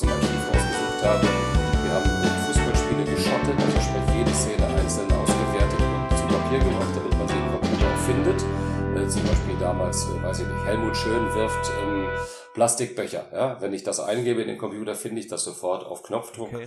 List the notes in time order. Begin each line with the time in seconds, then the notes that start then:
Already playing: B2
0.03 D2 B3 D4 F#4 B4, kick, closed hi-hat
0.07 G4 B4 D5
0.22 F#3 B3 D4 F#4, snare, closed hi-hat
0.26 F#5
0.49 F#5
0.54 B1 E2 B3 D4 F#4 B4 G5, kick, closed hi-hat
0.72 B3 D4 F#4 A4 B4 F#5, closed hi-hat
0.89 muted fingered electric bass stroke
1.03 B1 B3 D4 F#4 B4 E5, closed hi-hat
1.13 closed hi-hat
1.22 F#3 B3 D4 F#4 B4 D5, snare, closed hi-hat
1.54 D2 D#2 B3 D4 F#4 B4 F#5, kick, closed hi-hat
1.64 snare
1.73 D2 A3 D4 F#4 A4, kick, closed hi-hat
2.05 F#2 A3 D4 F#4 B4, kick, closed hi-hat
2.23 F#3 A3 D4 F#4 A4, snare, closed hi-hat
2.55 D2 F#2 A3 D4 F#4 A4, kick, closed hi-hat
2.74 A3 D4 F#4 A4, kick, closed hi-hat
2.92 D3
3.06 D2 A3 D4 F#4 A4, closed hi-hat
3.17 F#2
3.24 F#3 A3 D4 F#4 A4 C5, muted fingered electric bass stroke, snare
3.43 D2
3.57 E2 D3 A3 D4 F#4 A4, snare
3.68 snare
3.75 C2 C3 C4 E4 G4, kick, closed hi-hat
4.08 D2 C4 E4 G4, kick, closed hi-hat
4.26 G3 C4 E4 F#4 G4, snare, closed hi-hat
4.58 E2 C4 E4 G4, kick, closed hi-hat
4.68 G3 C4 E4 G4, closed hi-hat
4.77 D2 C4 E4 G4 C5, kick, closed hi-hat
5.09 D2 C4 E4 F#4, kick, closed hi-hat
5.27 C2 E2 G3 C4 E4 G4, snare, closed hi-hat
5.60 C#2 G2 C4 E4 A4, kick, closed hi-hat
5.72 snare
5.79 C2 C3 C4 E4 G4, kick, closed hi-hat
6.11 E2 C4 E4 G4, kick, closed hi-hat
6.28 G3 C4 E4 G4, snare, closed hi-hat
6.59 F#2 C4 E4 G4, kick, closed hi-hat
6.70 G3 C4 E4 G4, closed hi-hat
6.79 D2 C4 E4 A4, closed hi-hat
7.11 E2 C4 E4 G4, kick, closed hi-hat
7.29 D2 E2 G3 C4 E4 F#4 G4
7.62 F2 G2 C4 E4 G4, snare
7.72 snare
7.79 E1 G2 G3 B3 D4 E4 B4, kick, crash
7.83 G4
9.15 snare
9.25 snare
9.33 kick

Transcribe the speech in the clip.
dem Archiv rausgesucht habe. Wir haben ähm, Fußballspiele geschottet, also sprich jede Szene einzeln ausgewertet und zu Papier gebracht, damit man sie im Computer auch findet. Äh, zum Beispiel damals, äh, weiß ich nicht, Helmut Schön wirft ähm, Plastikbecher. Ja? Wenn ich das eingebe in den Computer, finde ich das sofort auf Knopfdruck, okay.